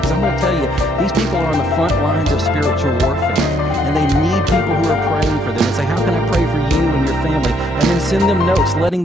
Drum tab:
HH |xxxxxx|xxxxxx|xxxxxx|xxxxxx|
SD |---o--|---o--|--oo--|---o--|
BD |o-o--o|o-o--o|o-o--o|o-o--o|